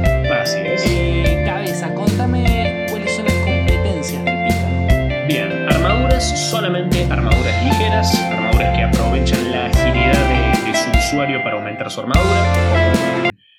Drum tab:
CC |------|------|------|------|
RD |------|------|------|------|
HH |x-x-x-|x-x-x-|x-x-x-|x-x-x-|
SD |----o-|----o-|----o-|----o-|
BD |o-----|o-----|o-----|o-----|

CC |------|------|x-----|------|
RD |------|------|------|------|
HH |x-x-x-|x-x-x-|--x-x-|x-x-x-|
SD |----o-|----o-|--o-o-|--o-o-|
BD |o-----|o-----|o-----|o-----|

CC |------|x-----|x-----|
RD |------|------|--x-x-|
HH |x-x-x-|------|------|
SD |--o-o-|------|----o-|
BD |o-----|o-----|o-----|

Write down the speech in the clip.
Así es. Eh, cabeza, contame cuáles son las competencias del pícaro. Bien, armaduras, solamente armaduras ligeras, armaduras que aprovechan la agilidad de, su usuario para aumentar su armadura, como un